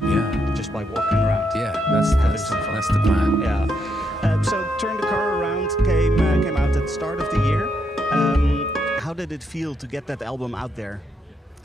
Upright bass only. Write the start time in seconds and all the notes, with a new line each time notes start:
Already playing: C#2
0.33 C#2
1.11 G#1
2.12 C#2
2.89 G#1
3.07 C#2
3.45 C#2
4.23 G#1
5.79 G#1
6.18 C#2
6.57 C#2
7.35 G#1
8.35 C#2